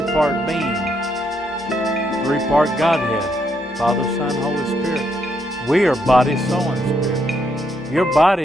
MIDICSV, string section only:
0, 0, Header, 1, 2, 480
1, 0, Start_track
1, 0, Tempo, 545455
1, 1488, Time_signature, 4, 2, 24, 8
1, 7237, End_track
2, 0, Start_track
2, 0, Title_t, "String section"
2, 0, Program_c, 0, 48
2, 0, Note_on_c, 0, 55, 68
2, 0, Note_on_c, 0, 58, 58
2, 0, Note_on_c, 0, 65, 64
2, 0, Note_on_c, 0, 81, 73
2, 1469, Note_off_c, 0, 58, 0
2, 1471, Note_off_c, 0, 65, 0
2, 1477, Note_on_c, 0, 60, 63
2, 1478, Note_on_c, 0, 64, 59
2, 3132, Note_off_c, 0, 81, 0
2, 3146, Note_off_c, 0, 60, 0
2, 3146, Note_off_c, 0, 64, 0
2, 3156, Note_on_c, 0, 65, 65
2, 3158, Note_on_c, 0, 58, 66
2, 3158, Note_on_c, 0, 81, 80
2, 5294, Note_off_c, 0, 55, 0
2, 5300, Note_off_c, 0, 65, 0
2, 5302, Note_off_c, 0, 58, 0
2, 5323, Note_on_c, 0, 52, 69
2, 5324, Note_on_c, 0, 62, 65
2, 5325, Note_on_c, 0, 58, 64
2, 5325, Note_on_c, 0, 60, 62
2, 7208, Note_off_c, 0, 81, 0
2, 7226, Note_off_c, 0, 52, 0
2, 7227, Note_off_c, 0, 60, 0
2, 7227, Note_off_c, 0, 62, 0
2, 7228, Note_off_c, 0, 58, 0
2, 7237, End_track
0, 0, End_of_file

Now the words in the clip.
part being, three part Godhead Father, Son, Holy Spirit. We are body, soul, and spirit. Your body